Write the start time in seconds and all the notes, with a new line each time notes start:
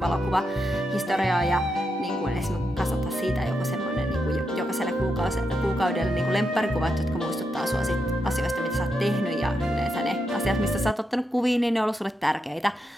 Already playing: G3 D4 F4 G4 B4 D5 B5
0.04 C2 G3 D4 F4 G4 B4
0.39 G3 D4 F4 G4 D5
0.56 C2
0.73 C3 G3 D4 F4 B4
1.07 G3 D4 F4 B4 G5
1.24 B2
1.41 D2 G3 D4 F4 B4
1.75 G3 D4 F4 B4
2.08 G3 D4 F4 B4
2.26 B1
2.43 G#1 G3 D4 F4 B4
2.60 B1
2.77 C2 A#3 C4 D#4 G4 C5
3.11 A#3 C4 D#4 G4 C5 D#5
3.29 C2
3.45 C3 A#3 C4 D#4 G4 C5 D5
3.80 A#3 C4 D#4 G4 C5
3.97 C2
4.14 D#2 A#3 C4 D#4 G4 C5
4.48 A#3 C4 D#4 G4 A#4 C5
4.82 A#3 C4 D#4 G4 C5
5.00 C2
5.16 G#1 A#3 C4 D#4 G4 A#4 C5
5.33 A#1
5.50 C2 A#3 C4 D#4 G4 A#4 C5
5.84 A#3 C4 D#4 G4 C5 F5
5.89 D#5
6.02 C2
6.19 C3 A#3 C4 D#4 G4 C5
6.52 A#3 C4 D#4 G4 C5
6.70 C2
6.86 D#2 A#3 C4 D#4 G4 C5
7.20 A#3 C4 D#4 G4 D5
7.54 A#3 C4 D#4 G4 A#4 C5
7.72 C2
7.89 C2 A#3 C4 D4 F4 C5
8.06 A#1
8.23 C2 C5
8.57 A#3 C4 D4 F4 D5
8.74 C2
8.91 C3 A#3 C4 D4 F4 C5 D5
9.25 A#3 C4 D4 F4 C5
9.42 C2
9.59 D2 A#3 C4 D4 F4 C5 F5
9.94 A#3 C4 D4 F4 C5
10.27 A#3 C4 D4 F4 C5 D5
10.45 C2
10.61 G#1 A#3 C4 D4 F4 C5
10.79 A#1